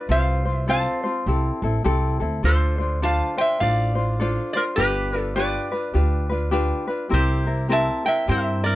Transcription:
0.00 resonator guitar played with a steel bar D5
0.09 upright bass C2, ukulele C4 F4 A4 C5, resonator guitar played with a steel bar C5 F5
0.45 ukulele C4 F4 C5
0.54 resonator guitar played with a steel bar E5
0.68 ukulele C4 F4 A4 C5, resonator guitar played with a steel bar F5 A5
1.04 ukulele C4 F4 C5
1.26 upright bass C2, ukulele C4 E4 G4 A4
1.62 upright bass A1, ukulele C4 E4 A4
1.84 upright bass C2, ukulele C4 E4 G4 A4
2.20 upright bass D2, ukulele C4 E4 A4
2.43 upright bass D2, ukulele D4 F4 A4 C5, resonator guitar played with a steel bar A4 C5
2.78 ukulele D4 F4 C5
3.02 ukulele D4 F4 A4 C5, resonator guitar played with a steel bar F5 A5
3.37 ukulele D4 F4 C5, resonator guitar played with a steel bar E5 G5
3.60 upright bass A1, ukulele D4 F4 A4 C5, resonator guitar played with a steel bar D5 F5
3.95 ukulele D4 F4 C5
4.20 ukulele D4 F4 A4 C5
4.53 ukulele D4 F4 C5, resonator guitar played with a steel bar A#4 D5
4.76 upright bass G1, ukulele D4 F4 G4 B4, resonator guitar played with a steel bar G4 B4
5.13 ukulele D4 F4 B4
5.19 resonator guitar played with a steel bar A4
5.36 ukulele D4 F4 G4 B4, resonator guitar played with a steel bar B4 D5
5.72 ukulele D4 F4 B4
5.94 upright bass D2, ukulele D4 F4 G4 B4
6.29 ukulele D4 F4 B4
6.51 ukulele D4 F4 G4 B4
6.87 ukulele D4 F4 B4
7.09 upright bass C2, ukulele C4 E4 G4 A#4
7.14 resonator guitar played with a steel bar G4 C5
7.47 ukulele C4 E4 A#4
7.69 ukulele C4 E4 G4 A#4, resonator guitar played with a steel bar A5
7.73 resonator guitar played with a steel bar E5
8.05 ukulele C4 E4 A#4, resonator guitar played with a steel bar E5 G5
8.28 upright bass G2, ukulele C4 E4 G4 A#4, resonator guitar played with a steel bar C5 E5
8.63 ukulele C4 E4 A#4, resonator guitar played with a steel bar A#4 D5

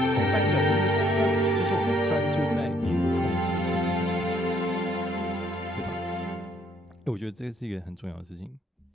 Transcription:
Already playing: grand piano F2 C3 C4 G4 A4, harp F2 C4 F4 G4 C5 A5, viola section C4 G4, cello section A4, violin section A4 G5
0.17 grand piano G2, harp G2, viola section A#3 G4, cello section A#4, violin section G5
0.43 grand piano D3
0.57 harp A#3
0.70 grand piano A#3
0.98 harp G4, grand piano G4, violin section E5
1.27 grand piano G4
1.42 violin section A5
1.56 grand piano G4
1.86 grand piano A#3, cello section A#4, harp D5, violin section G5
2.18 grand piano D3
2.35 harp A4
2.51 grand piano A#3
2.83 harp F2, grand piano F2, cello section F2, viola section G3 C4, violin section F4 A4 F5
2.90 harp F3, grand piano F3
2.97 harp C4, grand piano C4
3.03 harp G4, grand piano G4
3.11 harp A4, grand piano A4
3.17 harp G5, grand piano G5

